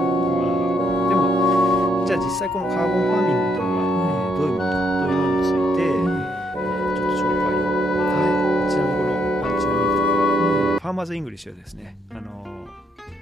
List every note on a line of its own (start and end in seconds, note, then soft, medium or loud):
0.00 0.79 B2 soft
0.00 0.78 F3 soft
0.00 0.74 C#4 soft
0.00 0.75 C#5 soft
0.00 0.29 F#5 medium
0.28 0.75 F5 soft
0.76 2.35 A#2 soft
0.76 2.35 F#3 soft
0.76 2.32 C#4 soft
0.76 2.32 C#5 soft
0.76 1.87 C#6 medium
2.14 2.62 A#5 medium
2.61 3.60 B2 soft
2.61 3.56 F#3 soft
2.61 3.56 D4 soft
2.61 3.56 B4 soft
2.61 3.11 G5 medium
3.09 3.58 A5 medium
3.58 6.22 F#2 soft
3.58 4.56 F#3 soft
3.58 4.57 C#4 soft
3.58 4.56 C#5 soft
3.58 4.27 A5 medium
4.58 6.19 F#3 soft
4.58 6.19 C#4 soft
4.58 5.05 F#5 soft
4.58 6.03 A#5 soft
5.07 5.59 D5 soft
5.57 6.08 C#5 soft
6.07 6.55 F#5 soft
6.54 9.44 D2 soft
6.54 9.39 F#3 soft
6.54 9.40 D4 soft
6.54 9.39 B4 soft
6.54 7.94 B5 medium
7.96 8.46 A5 medium
8.44 8.94 G5 medium
8.93 9.44 F#5 medium
9.43 10.78 E2 soft
9.43 10.78 G3 soft
9.43 10.78 D4 soft
9.43 10.78 B4 soft
9.43 10.78 C#6 medium